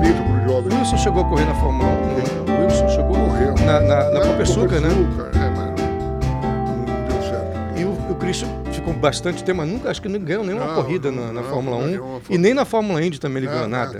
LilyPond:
<<
  \new Staff \with { instrumentName = "Vibraphone" } { \time 4/4 \key f \major \tempo 4 = 136 f''4 r8 g''4 a''4 bes''8 | c''4. d''4 e''8 f''4 | d''8 d''4 e''4. r4 | r2 a''8 g''8 e''8 ees''8 |
d''8 des''8 c''8 bes'8 a'2~ | a'4 r2 r16 e''16 f''16 ges''16 | g''16 bes''16 r4 r16 des''16 d''16 e''16 r16 ges''16 g''8 r8 | }
  \new Staff \with { instrumentName = "Nylon-string guitar" } { \time 4/4 \key f \major << { <bes f' a'>4 r8 <e bes>4. <e bes des'>8 r8 | <a d' g'>4. <a d' g'>4. <a d' g'>4 | <f bes d'>4 r8 <bes e' a'>4. <bes e' a'>8 r8 | <a e' g'>4 <a e' g'>4 r8 <a e' g'>4 <a e' g'>8 |
<a e' g'>4 <a e' g'>4. <a e' g'>4 <g d' f'>8~ | <g d' f'>4 <g d' f'>4 <g d' f'>4. <g d' f'>8~ | <g d' f'>4 <g d' f'>4 <g d' f'>4 r8 <g d' f'>8 | } \\ { g2 c2 | f2 c2 | g,2 c2 | f2 c2 |
f2 c2 | bes,2 f2 | bes,2 f2 | } >> }
  \new Staff \with { instrumentName = "Upright bass" } { \clef bass \time 4/4 \key f \major g,16 r16 g,4. c,4. c,8 | f,16 r16 f,4. c,4. f,8 | g,16 r16 g,4. c,4. e,8 | f,4. c,8 c,8 c,4. |
f,4. c,8 c,8 c,4. | bes,,4. f,8 f,8 f,4. | bes,,4. f,8 f,8 f,4. | }
  \new DrumStaff \with { instrumentName = "Drums" } \drummode { \time 4/4 <hh bd ss>8 hh8 hh8 <hh ss>8 <hh bd>8 hh8 <hh ss>8 <hh bd>8 | <hh bd>8 hh8 <hh ss>8 hh8 <hh bd ss>8 hh8 hh8 <hh bd>8 | <hh bd ss>8 hh8 hh8 <hh bd ss>8 <hh bd>8 hh8 <hh ss>8 hh8 | <hh bd>8 hh8 <hh ss>8 <hh bd>8 <hh bd ss>8 hh8 hh8 <hh bd>8 |
<hh bd ss>8 hh8 hh8 <hh bd ss>8 <hh bd>8 hh8 <hh ss>8 <hh bd>8 | <hh bd>8 hh8 <hh ss>8 <hh bd>8 <hh bd ss>8 hh8 hh8 <hh bd>8 | <hh bd ss>8 hh8 hh8 <hh bd ss>8 <hh bd>8 hh8 <hh ss>8 <hh bd>8 | }
>>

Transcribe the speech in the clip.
bonito O jovem. Wilson chegou a correr na Fórmula 1, não, Sim. né? O Wilson chegou Correu. na, na, na Ah, Copersucar, né? Copersucar, é, mas não, É. não, não deu certo. E o, o Christian ficou bastante tempo, mas nunca, acho que não ganhou nenhuma Não, corrida na, na Fórmula não 1. ganhou uma E Fórmula- nem na Fórmula Indy também ele Ah, ganhou nada.